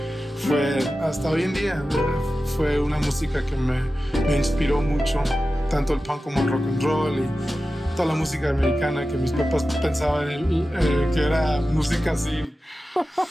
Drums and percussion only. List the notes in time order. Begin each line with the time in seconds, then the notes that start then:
0.79 brush sweep, snare, hi-hat pedal
1.54 snare
1.90 brush sweep, snare
3.02 brush sweep, snare, hi-hat pedal
4.14 brush sweep, snare
5.25 brush sweep, snare, hi-hat pedal
6.36 brush sweep, snare
7.48 brush sweep, snare, hi-hat pedal
8.58 brush sweep
9.69 brush sweep, snare, hi-hat pedal
10.80 brush sweep, snare
11.92 brush sweep, snare, hi-hat pedal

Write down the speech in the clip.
fue, hasta hoy en día, eh, fue una música que me, me inspiró mucho, tanto el punk como el rock and roll y toda la música americana que mis papás pensaban eh, que era música así.